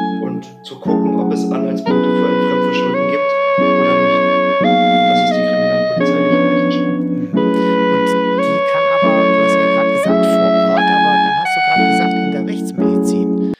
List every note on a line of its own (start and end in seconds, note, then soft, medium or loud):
0.00 0.36 F#3 medium
0.00 0.36 A3 medium
0.00 0.37 C#4 medium
0.00 0.37 E4 medium
0.00 0.37 A4 medium
0.00 0.21 G#5 medium
0.85 1.77 F#3 medium
0.85 1.77 A3 medium
0.85 1.78 C#4 medium
0.85 1.78 E4 medium
0.85 1.79 G#4 medium
0.85 1.06 A5 medium
1.07 1.20 G#5 medium
1.21 1.53 F#5 medium
1.56 1.87 E5 medium
1.86 3.08 F#3 medium
1.86 3.09 B3 medium
1.86 3.09 C#4 medium
1.86 3.09 E4 medium
1.86 1.93 A#4 medium
1.91 3.10 G#4 medium
1.91 2.95 B4 medium
2.94 4.66 C#5 medium
3.58 4.49 F#3 medium
3.58 4.50 B3 medium
3.58 4.50 C#4 medium
3.58 4.51 E4 medium
3.58 4.51 G#4 medium
4.61 5.81 F#3 medium
4.61 5.82 A#3 medium
4.61 5.82 B3 medium
4.61 5.82 D#4 medium
4.61 5.83 G#4 medium
4.61 5.33 F5 loud
5.31 5.99 D#5 medium
5.96 6.28 F3 medium
5.96 6.28 B3 medium
5.96 6.29 C#4 medium
5.96 6.29 D4 medium
5.96 6.29 G#4 medium
5.96 6.98 C#5 medium
6.30 7.22 F3 medium
6.30 7.22 B3 medium
6.30 7.23 C#4 medium
6.30 7.23 D4 medium
6.30 7.24 B4 medium
7.33 8.54 F#3 medium
7.33 8.54 A3 medium
7.33 8.54 C#4 medium
7.33 8.55 E4 medium
7.33 8.55 G#4 medium
7.33 8.40 B4 medium
8.38 10.05 C#5 loud
9.02 9.94 F#3 medium
9.02 9.95 A3 medium
9.02 9.95 C#4 medium
9.02 9.96 E4 medium
9.02 9.96 A4 medium
10.04 11.26 F#3 medium
10.04 11.27 A3 medium
10.04 10.10 D#5 medium
10.08 11.27 C#4 medium
10.08 11.28 E4 medium
10.08 11.28 G#4 loud
10.08 10.79 E5 loud
10.77 11.44 G#5 loud
11.45 12.43 F#5 loud
11.76 12.67 F#3 medium
11.76 12.68 A3 medium
11.76 12.68 C#4 medium
11.76 12.69 E4 medium
11.76 12.69 A4 medium
12.78 13.54 F#3 medium
12.78 13.54 A3 medium
12.78 13.54 C#4 medium
12.78 13.54 E4 medium
12.78 13.54 G#4 loud